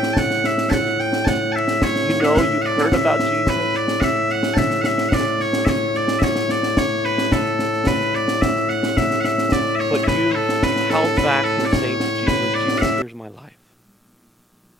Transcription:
0.00 13.02 A2 medium
0.00 0.13 G5 loud
0.00 snare medium
0.13 0.18 A5 loud
0.13 concert bass drum medium
0.13 snare loud
0.18 0.46 F#5 loud
0.30 snare medium
0.44 0.70 E5 medium
0.44 snare medium
0.58 snare medium
0.70 1.00 F#5 medium
0.70 0.73 A5 medium
0.70 concert bass drum medium
0.70 snare loud
0.85 snare soft
0.99 1.25 G5 loud
0.99 snare soft
1.13 snare medium
1.25 1.52 F#5 loud
1.25 1.28 A5 loud
1.25 concert bass drum medium
1.25 snare loud
1.52 1.83 E5 loud
1.52 1.55 A5 loud
1.68 snare medium
1.82 2.20 C#5 loud
1.82 concert bass drum medium
1.82 snare loud
1.96 snare medium
2.09 snare medium
2.20 2.24 F#5 medium
2.20 snare medium
2.24 2.35 E5 medium
2.35 2.62 E5 medium
2.35 2.38 F#5 medium
2.35 concert bass drum medium
2.35 snare loud
2.51 snare soft
2.62 2.66 F#5 medium
2.62 snare soft
2.66 2.82 D5 medium
2.78 2.86 A5 medium
2.78 snare medium
2.86 2.93 F#5 medium
2.92 3.49 E5 loud
2.92 concert bass drum medium
2.92 snare medium
3.06 snare soft
3.19 snare medium
3.33 snare soft
3.47 3.76 B4 medium
3.47 concert bass drum medium
3.47 snare medium
3.60 snare soft
3.74 4.00 D5 medium
3.74 snare soft
3.88 snare medium
4.00 4.31 E5 loud
4.00 4.04 F#5 loud
4.00 concert bass drum medium
4.00 snare medium
4.29 4.54 F#5 loud
4.29 snare soft
4.43 snare medium
4.54 4.81 E5 medium
4.54 4.58 A5 medium
4.54 concert bass drum medium
4.54 snare loud
4.71 snare medium
4.81 4.86 F#5 medium
4.81 snare medium
4.86 5.09 E5 medium
4.98 snare medium
5.09 5.13 F#5 medium
5.09 concert bass drum medium
5.09 snare loud
5.13 5.41 D5 medium
5.40 5.65 C#5 medium
5.40 snare soft
5.53 snare medium
5.65 5.96 C#5 medium
5.65 5.69 E5 medium
5.65 concert bass drum medium
5.65 snare loud
5.94 6.19 D5 medium
5.94 snare soft
6.08 snare medium
6.19 6.23 E5 medium
6.19 concert bass drum medium
6.19 snare loud
6.23 6.50 C#5 medium
6.36 snare medium
6.49 6.78 D5 medium
6.49 snare medium
6.63 snare medium
6.77 7.05 C#5 medium
6.77 concert bass drum medium
6.77 snare loud
7.05 7.32 B4 medium
7.05 snare soft
7.18 snare medium
7.32 7.87 A4 medium
7.32 concert bass drum medium
7.32 snare loud
7.46 snare soft
7.59 snare medium
7.73 snare soft
7.87 8.15 B4 medium
7.87 concert bass drum medium
7.87 snare loud
8.00 snare soft
8.14 8.41 D5 medium
8.14 snare soft
8.28 snare medium
8.41 8.69 E5 medium
8.41 concert bass drum medium
8.41 snare loud
8.56 snare soft
8.69 8.97 F#5 medium
8.69 snare soft
8.83 snare medium
8.97 9.20 E5 loud
8.97 concert bass drum medium
8.97 snare medium
9.11 snare medium
9.20 9.25 F#5 medium
9.20 snare medium
9.25 9.52 E5 medium
9.38 snare medium
9.52 9.75 D5 medium
9.52 concert bass drum medium
9.52 snare loud
9.66 snare soft
9.75 9.80 E5 medium
9.80 10.04 C#5 medium
9.80 snare soft
9.94 snare medium
10.04 10.32 B4 medium
10.04 10.08 E5 medium
10.04 concert bass drum medium
10.04 snare medium
10.32 10.63 A4 medium
10.32 10.35 C#5 medium
10.49 snare medium
10.63 10.90 B4 medium
10.63 concert bass drum soft
10.63 snare medium
10.76 snare medium
10.90 11.17 A4 medium
10.90 snare medium
11.04 snare medium
11.17 11.44 B4 medium
11.17 concert bass drum medium
11.17 snare loud
11.31 snare soft
11.44 11.65 A4 medium
11.44 snare soft
11.59 snare medium
11.65 11.72 D5 medium
11.72 12.27 C#5 medium
11.72 concert bass drum medium
11.72 snare loud
11.86 snare soft
12.00 snare medium
12.14 snare soft
12.27 12.54 B4 loud
12.27 concert bass drum medium
12.27 snare loud
12.41 snare soft
12.54 12.78 D5 loud
12.54 snare soft
12.68 snare medium
12.78 13.02 E5 loud
12.78 12.81 F#5 loud
12.82 concert bass drum medium
12.82 snare loud
12.96 snare soft

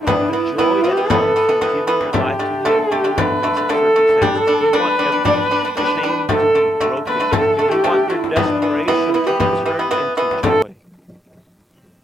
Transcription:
0.04 0.28 E3 medium
0.04 0.28 B3 medium
0.04 0.30 D4 medium
0.04 frame drum medium
0.28 0.55 E4 medium
0.33 0.54 E3 medium
0.33 0.54 B3 medium
0.47 frame drum soft
0.55 0.79 E3 medium
0.55 0.80 B3 medium
0.55 0.83 E4 medium
0.55 frame drum medium
0.81 0.95 E3 medium
0.81 0.95 B3 medium
0.81 1.09 G4 medium
0.81 frame drum soft
0.97 1.08 E3 medium
0.97 1.08 B3 medium
1.08 1.31 E3 medium
1.08 1.31 B3 medium
1.08 1.87 A4 medium
1.08 frame drum medium
1.23 frame drum soft
1.36 1.47 E3 medium
1.36 1.47 B3 medium
1.49 1.60 E3 medium
1.49 1.60 B3 medium
1.61 1.83 E3 medium
1.61 1.83 B3 medium
1.61 frame drum medium
1.87 2.09 E3 medium
1.87 2.09 B3 loud
2.01 frame drum medium
2.13 2.35 D3 medium
2.13 2.35 A3 medium
2.13 2.67 G4 medium
2.13 frame drum medium
2.39 2.61 D3 medium
2.39 2.61 A3 medium
2.53 frame drum soft
2.65 2.87 D3 medium
2.65 2.87 A3 loud
2.65 2.80 A4 medium
2.65 frame drum medium
2.78 3.20 G4 medium
2.92 3.02 D3 medium
2.92 3.03 A3 medium
2.92 frame drum soft
3.04 3.15 D3 medium
3.04 3.15 A3 medium
3.18 3.39 D3 medium
3.18 3.39 A3 medium
3.18 3.72 B4 medium
3.18 frame drum medium
3.31 frame drum soft
3.43 3.54 D3 medium
3.43 3.54 A3 medium
3.56 3.67 D3 medium
3.56 3.67 A3 medium
3.69 3.91 D3 medium
3.69 3.91 A3 medium
3.69 4.23 A4 medium
3.69 frame drum medium
3.96 4.17 D3 medium
3.96 4.17 A3 medium
4.09 frame drum soft
4.22 4.43 G3 medium
4.22 4.43 D4 medium
4.22 4.37 G4 medium
4.22 frame drum medium
4.36 4.76 A4 medium
4.47 4.68 G3 medium
4.47 4.69 D4 medium
4.61 frame drum soft
4.73 4.94 G3 medium
4.73 4.94 D4 loud
4.73 5.26 B4 medium
4.73 frame drum soft
4.99 5.10 G3 medium
4.99 5.10 D4 medium
4.99 frame drum soft
5.12 5.23 G3 medium
5.12 5.23 D4 medium
5.25 5.46 G3 medium
5.25 5.46 D4 medium
5.25 5.38 D5 medium
5.25 frame drum medium
5.38 5.75 B4 medium
5.38 frame drum soft
5.51 5.62 G3 medium
5.51 5.62 D4 medium
5.65 5.75 G3 medium
5.65 5.75 D4 medium
5.77 5.98 G3 medium
5.77 5.98 D4 medium
5.77 6.14 B4 medium
5.77 frame drum medium
6.03 6.24 G3 medium
6.03 6.24 D4 medium
6.29 6.50 D3 medium
6.29 6.50 A3 medium
6.29 6.79 A4 medium
6.29 frame drum medium
6.55 6.76 D3 medium
6.55 6.76 A3 medium
6.68 frame drum soft
6.80 7.02 D3 medium
6.80 7.02 A3 medium
6.80 frame drum soft
7.06 7.18 D3 medium
7.06 7.18 A3 medium
7.06 7.33 B4 medium
7.06 frame drum soft
7.20 7.30 D3 medium
7.20 7.31 A3 medium
7.31 7.54 D3 medium
7.31 7.54 A3 loud
7.31 7.71 A4 medium
7.31 frame drum medium
7.46 frame drum soft
7.59 7.69 D3 medium
7.59 7.69 A3 medium
7.70 7.82 D3 medium
7.70 7.82 A3 medium
7.70 8.09 G4 medium
7.84 8.05 D3 medium
7.84 8.05 A3 medium
7.84 frame drum medium
8.08 8.31 D3 medium
8.08 8.31 A3 medium
8.08 8.34 E4 medium
8.24 frame drum soft
8.35 8.57 E3 medium
8.35 8.57 B3 loud
8.35 8.84 D4 medium
8.35 frame drum medium
8.62 8.83 E3 medium
8.62 8.83 B3 medium
8.76 frame drum soft
8.86 9.09 E3 medium
8.86 9.09 B3 loud
8.86 9.28 E4 medium
8.86 frame drum medium
9.14 9.25 E3 medium
9.14 9.25 B3 medium
9.14 frame drum soft
9.26 9.37 E3 medium
9.26 9.38 B3 medium
9.26 9.79 G4 medium
9.40 9.61 E3 medium
9.40 9.61 B3 medium
9.40 frame drum medium
9.54 frame drum soft
9.66 9.76 E3 medium
9.66 9.76 B3 medium
9.79 9.89 E3 medium
9.79 9.90 B3 medium
9.91 10.12 E3 medium
9.91 10.12 B3 loud
9.91 frame drum medium
10.17 10.38 E3 medium
10.17 10.38 B3 loud
10.31 frame drum soft
10.43 10.62 D3 medium
10.43 10.62 A3 loud
10.43 10.62 A4 medium
10.43 frame drum medium

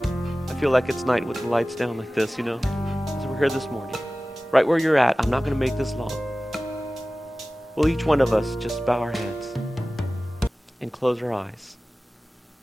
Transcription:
0.04 2.60 F1 medium
0.04 2.60 F3 medium
0.04 kick medium
0.04 closed hi-hat medium
0.48 2.17 C4 soft
0.48 closed hi-hat soft
0.90 2.60 F4 soft
0.90 closed hi-hat medium
1.34 2.60 G#4 soft
1.34 cross-stick medium
1.34 closed hi-hat medium
1.77 closed hi-hat soft
2.20 closed hi-hat medium
2.63 5.19 G1 medium
2.63 5.19 G3 medium
2.63 kick medium
2.63 closed hi-hat medium
3.07 4.76 D#4 soft
3.07 closed hi-hat soft
3.49 5.19 G4 soft
3.49 cross-stick soft
3.49 closed hi-hat medium
3.93 5.19 A#4 soft
3.93 cross-stick medium
3.93 closed hi-hat medium
4.36 closed hi-hat soft
4.79 closed hi-hat medium
5.23 7.79 G#1 medium
5.23 7.79 G#3 medium
5.23 kick medium
5.23 closed hi-hat medium
5.66 6.52 D#4 soft
5.66 closed hi-hat medium
6.09 7.79 C5 soft
6.09 closed hi-hat medium
6.53 7.79 D#4 soft
6.53 cross-stick medium
6.53 closed hi-hat medium
6.96 closed hi-hat soft
7.39 closed hi-hat medium
7.83 10.38 A#1 medium
7.83 10.39 A#3 medium
7.83 kick loud
7.83 closed hi-hat medium
8.26 9.12 F4 medium
8.26 closed hi-hat medium
8.69 10.38 D5 soft
8.69 closed hi-hat medium
9.13 10.39 F4 medium
9.13 snare medium
9.55 high tom medium
9.77 mid tom medium
9.99 mid tom medium
10.42 10.47 A#1 loud
10.42 10.47 A#3 medium
10.42 10.47 D4 medium
10.42 10.47 F4 medium
10.42 kick loud
10.42 crash loud

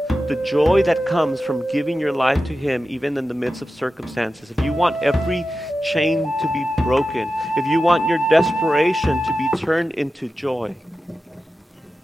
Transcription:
0.09 2.31 C5 medium
0.09 frame drum medium
0.66 frame drum medium
2.35 frame drum medium
3.47 frame drum soft
4.03 frame drum soft
4.58 5.61 E5 medium
4.58 frame drum medium
5.14 frame drum medium
5.61 5.70 E5 medium
5.69 6.25 D5 medium
6.24 9.55 A5 medium
6.78 frame drum medium
7.89 frame drum soft
8.46 frame drum soft
9.04 frame drum medium

